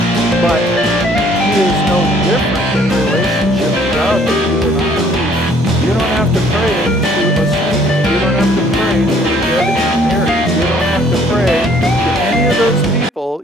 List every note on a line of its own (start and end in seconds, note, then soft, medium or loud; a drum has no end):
0.00 0.13 A#1 loud
0.00 0.81 A#2 medium
0.00 0.83 F3 loud
0.00 0.84 A#3 loud
0.14 0.31 A#1 loud
0.14 snare loud
0.14 crash medium
0.32 0.47 A#1 medium
0.32 0.77 C5 medium
0.32 kick medium
0.32 crash medium
0.49 0.80 A#2 loud
0.49 kick loud
0.49 crash medium
0.66 crash medium
0.77 1.03 D5 loud
0.82 1.14 A#1 medium
0.82 1.00 A#2 medium
0.82 1.01 F3 medium
0.82 1.01 A#3 medium
0.82 snare loud
0.82 crash medium
1.00 kick medium
1.00 crash medium
1.04 1.15 E5 loud
1.15 1.33 G1 loud
1.15 2.37 G2 loud
1.15 2.37 D3 loud
1.15 1.39 F5 loud
1.15 kick loud
1.15 crash medium
1.19 2.36 G3 loud
1.34 1.50 G1 medium
1.34 crash medium
1.40 2.37 G5 loud
1.52 1.68 G1 loud
1.52 snare loud
1.52 crash loud
1.70 1.85 G1 medium
1.70 kick medium
1.70 crash medium
1.87 2.02 G1 loud
1.87 kick loud
1.87 crash medium
2.03 2.19 D2 loud
2.03 crash medium
2.20 2.36 G1 medium
2.20 snare medium
2.37 2.53 B1 medium
2.37 2.56 G2 medium
2.37 2.55 D3 medium
2.37 2.54 G3 loud
2.37 floor tom medium
2.55 2.71 C2 medium
2.55 2.71 C3 loud
2.55 2.71 G3 medium
2.55 2.73 C4 medium
2.55 kick loud
2.55 crash loud
2.72 2.88 C2 loud
2.72 2.88 C3 medium
2.72 2.88 G3 medium
2.72 2.90 A#4 medium
2.89 3.05 C2 medium
2.89 3.06 C3 medium
2.89 3.06 G3 medium
2.89 3.07 C5 medium
2.89 snare loud
2.89 open hi-hat medium
3.07 3.23 A1 medium
3.07 3.21 C3 medium
3.07 3.22 G3 medium
3.07 3.74 D5 loud
3.23 3.40 A1 medium
3.23 3.39 C3 loud
3.23 3.40 G3 loud
3.23 3.41 C4 loud
3.23 kick loud
3.23 open hi-hat medium
3.40 3.57 C2 medium
3.40 3.57 C3 medium
3.40 3.57 G3 medium
3.40 kick medium
3.58 3.74 G2 medium
3.58 3.72 C3 medium
3.58 3.73 G3 medium
3.58 snare loud
3.58 open hi-hat medium
3.73 3.92 C2 medium
3.73 3.91 C3 medium
3.73 3.91 G3 medium
3.73 3.92 C4 loud
3.73 3.93 C5 medium
3.91 4.08 D#2 medium
3.91 4.09 D#3 medium
3.91 4.09 A#3 medium
3.91 4.09 D#4 medium
3.91 4.10 A#4 medium
3.91 kick loud
3.91 open hi-hat medium
4.10 4.26 A#2 medium
4.10 4.25 D#3 medium
4.10 4.25 A#3 medium
4.10 4.27 C5 medium
4.26 4.42 D#2 loud
4.26 4.43 D#3 medium
4.26 4.43 A#3 medium
4.26 4.44 D#4 medium
4.26 5.29 G4 medium
4.26 snare loud
4.26 open hi-hat medium
4.45 4.60 D#2 medium
4.45 4.61 D#3 medium
4.45 4.61 A#3 medium
4.62 4.92 D#2 medium
4.62 4.78 D#3 medium
4.62 4.78 A#3 medium
4.62 kick loud
4.62 open hi-hat medium
4.79 4.96 D#3 medium
4.79 4.96 A#3 medium
4.79 4.97 D#4 loud
4.79 kick medium
4.96 5.11 F2 medium
4.96 5.13 D#3 medium
4.96 5.13 A#3 medium
4.96 snare loud
4.96 open hi-hat medium
5.13 5.29 E1 medium
5.13 5.29 E2 loud
5.13 5.30 B2 loud
5.13 5.30 E3 loud
5.13 kick loud
5.30 5.46 E1 medium
5.30 5.46 E2 medium
5.30 5.47 B2 medium
5.30 5.48 E3 loud
5.30 open hi-hat medium
5.47 5.64 E1 medium
5.47 5.63 E2 medium
5.47 5.63 B2 medium
5.64 5.81 E1 medium
5.64 5.80 E2 medium
5.64 5.80 B2 medium
5.64 snare loud
5.64 open hi-hat medium
5.81 5.97 D2 medium
5.81 5.97 E2 medium
5.81 5.97 B2 medium
5.99 6.15 D2 medium
5.99 6.16 E2 medium
5.99 6.16 B2 loud
5.99 6.16 E3 loud
5.99 kick loud
5.99 open hi-hat medium
6.17 6.32 E1 medium
6.17 6.32 E2 medium
6.17 6.33 B2 medium
6.17 kick medium
6.33 6.49 B1 medium
6.33 6.49 E2 medium
6.33 6.50 B2 loud
6.33 snare loud
6.33 open hi-hat medium
6.50 6.66 E1 medium
6.50 6.67 E2 medium
6.50 6.67 B2 loud
6.50 6.68 E3 loud
6.68 6.83 G1 medium
6.68 6.84 G2 medium
6.68 6.84 D3 loud
6.68 6.85 G3 medium
6.68 kick loud
6.68 open hi-hat medium
6.85 7.00 D2 loud
6.85 7.01 G2 medium
6.85 7.01 D3 medium
6.85 7.03 A#4 medium
7.02 7.17 G1 medium
7.02 7.18 G2 medium
7.02 7.18 D3 medium
7.02 7.19 G3 loud
7.02 7.19 D5 medium
7.02 snare loud
7.02 open hi-hat medium
7.19 7.34 G1 medium
7.19 7.35 G2 medium
7.19 7.34 D3 medium
7.19 7.87 D5 loud
7.36 7.67 G1 medium
7.36 7.51 G2 medium
7.36 7.51 D3 medium
7.36 kick loud
7.36 open hi-hat medium
7.52 7.68 G2 medium
7.52 7.68 D3 medium
7.52 7.69 G3 loud
7.52 kick medium
7.69 7.86 D2 medium
7.69 7.84 G2 medium
7.69 7.85 D3 medium
7.69 snare loud
7.69 open hi-hat medium
7.86 8.02 G2 medium
7.86 8.04 G2 medium
7.86 8.03 D3 medium
7.86 8.05 D5 medium
8.04 8.20 C2 medium
8.04 8.20 C3 medium
8.04 8.20 G3 medium
8.04 8.21 C4 loud
8.04 8.21 A#4 medium
8.04 kick loud
8.04 crash medium
8.21 8.38 C2 medium
8.21 8.36 C3 medium
8.21 8.37 G3 medium
8.21 8.39 C5 medium
8.38 8.55 C2 medium
8.38 8.54 C3 medium
8.38 8.54 G3 medium
8.38 9.39 E4 medium
8.38 snare loud
8.38 open hi-hat medium
8.57 8.72 A1 medium
8.57 8.71 C3 medium
8.57 8.72 G3 medium
8.72 8.88 A1 medium
8.72 8.89 C3 medium
8.72 8.90 G3 loud
8.72 8.90 C4 loud
8.72 kick loud
8.72 open hi-hat medium
8.91 9.06 C2 loud
8.91 9.06 C3 medium
8.91 9.06 G3 medium
8.91 kick medium
9.07 9.23 G2 medium
9.07 9.23 C3 medium
9.07 9.23 G3 medium
9.07 snare loud
9.07 open hi-hat medium
9.24 9.40 D2 medium
9.24 9.41 C3 medium
9.24 9.41 G3 medium
9.24 9.41 C4 loud
9.41 9.57 D#2 medium
9.41 9.57 D#3 medium
9.41 9.58 A#3 medium
9.41 9.59 D#4 loud
9.41 kick medium
9.41 open hi-hat medium
9.59 9.74 A#2 medium
9.59 9.74 D#3 medium
9.59 9.74 A#3 medium
9.59 10.26 G5 loud
9.75 9.91 D#2 medium
9.75 9.92 D#3 medium
9.75 9.92 A#3 loud
9.75 9.93 D#4 loud
9.75 snare loud
9.75 open hi-hat medium
9.93 10.08 D#2 medium
9.93 10.08 D#3 medium
9.93 10.08 A#3 medium
10.10 10.41 D#2 loud
10.10 10.25 D#3 medium
10.10 10.26 A#3 medium
10.10 kick loud
10.10 open hi-hat medium
10.26 10.43 D#3 medium
10.26 10.44 A#3 loud
10.26 10.44 D#4 loud
10.26 10.46 F5 loud
10.26 kick medium
10.44 10.60 F2 medium
10.44 10.60 D#3 medium
10.44 10.60 A#3 medium
10.44 10.63 D#5 medium
10.44 snare medium
10.44 open hi-hat medium
10.60 10.77 E1 loud
10.60 10.76 E2 loud
10.60 10.76 B2 loud
10.60 10.77 E3 loud
10.60 10.79 C5 medium
10.60 kick loud
10.77 10.94 E1 medium
10.77 10.93 E2 loud
10.77 10.94 B2 loud
10.77 10.95 E3 loud
10.77 open hi-hat medium
10.81 10.97 D5 medium
10.95 11.11 E1 loud
10.95 11.11 E2 medium
10.95 11.11 B2 medium
10.95 11.30 B4 loud
11.13 11.28 E1 medium
11.13 11.29 E2 medium
11.13 11.29 B2 medium
11.13 snare loud
11.13 open hi-hat medium
11.30 11.46 D2 medium
11.30 11.46 E2 medium
11.30 11.46 B2 medium
11.47 11.63 D2 medium
11.47 11.63 E2 medium
11.47 11.63 B2 loud
11.47 11.64 E3 loud
11.47 11.65 E5 loud
11.47 kick loud
11.47 open hi-hat medium
11.64 11.80 E1 medium
11.64 11.80 E2 medium
11.64 11.80 B2 medium
11.64 11.82 F5 medium
11.64 kick medium
11.81 11.97 B1 medium
11.81 11.96 E2 medium
11.81 11.97 B2 loud
11.81 12.32 G5 medium
11.81 snare loud
11.81 open hi-hat medium
11.98 12.15 E1 medium
11.98 12.13 E2 loud
11.98 12.15 B2 loud
11.98 12.15 E3 loud
12.14 12.31 G1 medium
12.14 12.30 G2 medium
12.14 12.30 D3 medium
12.14 12.32 G3 loud
12.14 kick loud
12.14 open hi-hat medium
12.31 12.48 D2 loud
12.31 12.48 G2 medium
12.31 12.48 D3 medium
12.31 12.50 F5 loud
12.49 12.65 G1 medium
12.49 12.66 G2 medium
12.49 12.66 D3 loud
12.49 12.67 G3 loud
12.49 12.67 D5 loud
12.49 snare loud
12.49 open hi-hat medium
12.67 12.82 G1 medium
12.67 12.83 G2 medium
12.67 12.83 D3 medium
12.67 12.84 B4 medium
12.84 13.09 G1 loud
12.84 13.00 G2 medium
12.84 13.00 D3 medium
12.84 kick loud
12.84 snare medium
13.01 13.09 G2 loud
13.01 13.09 D3 medium
13.01 13.09 G3 loud
13.01 snare medium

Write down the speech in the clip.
But he is no different in relationship to God than you and I are. You don't have to pray to a saint. You don't have to pray to your dead Aunt Mary. You don't have to pray to any of those people.